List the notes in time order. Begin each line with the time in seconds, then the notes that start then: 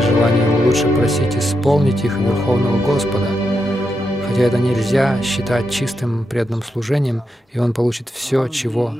Already playing: G1 G2 D3 C4 D4 F#4 C5 D5
0.24 D4
0.59 C4 F#4
0.97 D3
1.35 C4
1.73 G1 G2 G3 G4 B4 D5
1.80 G3
1.87 B3
1.94 D4
2.01 G4
2.08 D5